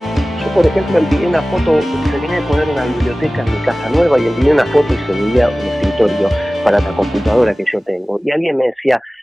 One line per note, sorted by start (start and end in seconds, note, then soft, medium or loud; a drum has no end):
0.00 0.14 A3 medium
0.00 0.15 C4 medium
0.00 0.38 C4 medium
0.00 0.15 E4 medium
0.00 0.17 G4 medium
0.00 0.38 A4 medium
0.00 1.55 A4 medium
0.00 1.56 E5 medium
0.00 3.43 G5 medium
0.00 0.14 A5 medium
0.00 1.55 C6 medium
0.06 0.16 A1 loud
0.15 0.37 E2 loud
0.15 0.40 A3 medium
0.15 0.40 C4 medium
0.15 0.39 E4 medium
0.15 0.37 G4 medium
0.15 0.38 A5 medium
0.15 kick loud
0.15 snare loud
0.15 hi-hat pedal medium
0.15 ride medium
0.39 0.61 D2 loud
0.39 1.32 G3 loud
0.39 0.63 C4 medium
0.39 0.63 E4 medium
0.39 0.64 E4 medium
0.39 0.63 G4 medium
0.39 0.64 C5 medium
0.39 1.30 G5 medium
0.39 open hi-hat medium
0.63 0.84 C2 loud
0.63 1.09 A3 medium
0.63 1.09 C4 medium
0.63 1.10 E4 medium
0.63 0.88 E4 medium
0.63 1.11 G4 medium
0.63 0.87 A#4 medium
0.63 kick loud
0.63 hi-hat pedal medium
0.63 ride medium
0.87 1.08 G1 medium
0.87 1.11 C4 medium
0.87 1.11 A4 medium
0.87 open hi-hat medium
1.10 1.31 D2 loud
1.10 1.34 A3 medium
1.10 1.35 C4 loud
1.10 1.35 C4 medium
1.10 1.34 E4 loud
1.10 1.35 G4 medium
1.10 1.33 G4 loud
1.10 kick loud
1.10 snare loud
1.10 hi-hat pedal medium
1.10 ride medium
1.33 1.55 C2 medium
1.33 1.55 G3 medium
1.33 1.59 C4 medium
1.33 1.57 C4 soft
1.33 1.58 E4 medium
1.33 1.57 G4 medium
1.33 1.59 A4 medium
1.33 1.56 G5 medium
1.33 open hi-hat medium
1.57 1.78 G1 loud
1.57 2.03 G2 medium
1.57 2.05 D3 medium
1.57 2.04 F3 medium
1.57 2.05 A#3 medium
1.57 1.83 A#3 medium
1.57 2.06 D4 medium
1.57 2.06 G4 medium
1.57 1.82 G4 loud
1.57 3.45 A#4 medium
1.57 3.45 F5 medium
1.57 1.79 A#5 medium
1.57 3.45 D6 loud
1.57 kick medium
1.57 hi-hat pedal medium
1.57 ride medium
1.80 2.03 C4 loud
1.80 2.27 D4 medium
1.80 2.27 A#4 loud
1.80 2.03 C6 medium
1.80 open hi-hat medium
1.94 2.04 G1 loud
2.04 2.26 D2 loud
2.04 2.29 G2 medium
2.04 2.29 D3 medium
2.04 2.29 F3 medium
2.04 2.29 A#3 medium
2.04 2.28 D4 medium
2.04 2.27 G4 loud
2.04 2.95 D6 medium
2.04 kick loud
2.04 snare loud
2.04 hi-hat pedal medium
2.04 ride medium
2.28 2.49 A#1 medium
2.28 2.51 F3 medium
2.28 2.52 A#3 medium
2.28 2.52 D4 medium
2.28 2.53 E4 medium
2.28 2.52 G4 medium
2.28 2.53 C5 medium
2.28 open hi-hat medium
2.52 2.73 F1 loud
2.52 2.99 F3 medium
2.52 2.99 A#3 medium
2.52 3.00 D4 medium
2.52 2.77 D4 medium
2.52 3.00 G4 medium
2.52 2.76 A#4 medium
2.52 kick loud
2.52 hi-hat pedal medium
2.52 ride medium
2.76 2.96 C2 medium
2.76 3.00 C4 medium
2.76 3.00 A4 medium
2.76 open hi-hat medium
2.99 3.20 A#1 loud
2.99 3.23 G2 medium
2.99 3.23 D3 medium
2.99 3.24 F3 loud
2.99 3.23 A#3 loud
2.99 3.24 A#3 medium
2.99 3.22 D4 medium
2.99 3.24 G4 medium
2.99 3.21 G4 loud
2.99 kick loud
2.99 snare medium
3.22 3.44 A1 medium
3.22 3.46 F3 soft
3.22 3.48 A3 medium
3.22 3.46 A#3 medium
3.22 3.45 D4 medium
3.22 3.47 F4 medium
3.22 3.47 G4 medium
3.22 mid tom medium
3.36 floor tom medium
3.46 4.15 A1 loud
3.46 3.94 A2 medium
3.46 3.98 D3 medium
3.46 3.92 G3 medium
3.46 3.94 D4 medium
3.46 3.72 D4 medium
3.46 3.94 E4 medium
3.46 3.71 G4 loud
3.46 3.95 A4 medium
3.46 kick medium
3.46 crash medium
3.71 4.16 C4 medium
3.71 4.16 A4 medium
3.71 open hi-hat medium
3.93 4.41 G3 medium
3.93 4.42 D4 medium
3.93 4.41 E4 medium
3.93 4.42 A4 medium
3.93 kick loud
3.93 snare loud
3.93 closed hi-hat medium
4.18 4.59 A#1 medium
4.18 4.43 E4 medium
4.18 4.42 C5 medium
4.18 open hi-hat medium
4.41 4.89 A2 medium
4.41 4.93 D3 medium
4.41 4.87 G3 medium
4.41 4.89 D4 medium
4.41 4.66 D4 medium
4.41 4.89 E4 loud
4.41 4.88 G4 medium
4.41 4.90 A4 medium
4.41 4.66 A#4 medium
4.41 kick loud
4.41 closed hi-hat medium
4.66 4.86 A1 loud
4.66 4.90 C4 medium
4.66 4.89 A4 medium
4.66 open hi-hat medium
4.88 5.09 A1 loud
4.88 5.12 G3 medium
4.88 5.13 D4 medium
4.88 5.12 E4 medium
4.88 5.13 G4 medium
4.88 5.11 A4 medium
4.88 kick loud
4.88 snare loud
4.88 closed hi-hat medium
5.12 5.33 C2 medium
5.12 5.36 G3 soft
5.12 5.37 C4 medium
5.12 5.35 D4 soft
5.12 5.36 E4 soft
5.12 5.36 A4 soft
5.12 5.37 A4 medium
5.12 open hi-hat medium
5.35 6.04 D2 loud
5.35 5.86 D3 medium
5.35 5.81 F3 medium
5.35 5.61 A3 medium
5.35 5.82 C4 medium
5.35 5.83 D4 medium
5.35 5.60 F4 loud
5.35 5.84 A4 medium
5.35 6.73 D5 loud
5.35 kick medium
5.35 closed hi-hat medium
5.60 6.05 C4 medium
5.60 6.05 A4 medium
5.60 open hi-hat medium
5.82 6.06 F3 medium
5.82 6.07 C4 medium
5.82 6.06 D4 medium
5.82 6.05 A4 medium
5.82 kick loud
5.82 snare loud
5.82 closed hi-hat medium
6.06 6.75 F2 medium
6.06 6.29 C4 soft
6.06 6.29 D4 medium
6.06 6.32 E4 medium
6.06 6.30 A4 medium
6.06 6.31 C5 medium
6.06 open hi-hat medium
6.29 6.80 D3 medium
6.29 6.76 F3 loud
6.29 6.77 C4 medium
6.29 6.78 D4 loud
6.29 6.55 D4 medium
6.29 6.78 A4 loud
6.29 6.55 A#4 medium
6.29 kick loud
6.29 closed hi-hat medium
6.55 6.78 C4 medium
6.55 6.78 A4 medium
6.55 open hi-hat medium
6.76 6.98 E2 medium
6.76 7.01 F3 medium
6.76 7.01 C4 medium
6.76 7.02 C4 medium
6.76 7.01 D4 medium
6.76 7.02 G4 medium
6.76 7.00 A4 medium
6.76 kick loud
6.76 snare medium
7.01 7.22 C2 medium
7.01 7.26 C4 medium
7.01 7.24 C4 soft
7.01 7.25 D4 soft
7.01 7.25 A4 medium
7.01 snare medium
7.14 snare medium
7.24 7.47 D2 loud
7.24 7.44 D3 medium
7.24 7.44 F3 medium
7.24 7.44 C4 medium
7.24 7.48 D4 loud
7.24 7.45 D4 medium
7.24 7.45 A4 medium
7.24 kick medium
7.24 snare medium
7.24 open hi-hat medium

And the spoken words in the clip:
Yo, por ejemplo, envié una foto, terminé de poner una biblioteca en mi casa nueva y envié una foto y se veía un escritorio para la computadora que yo tengo. Y alguien me decía,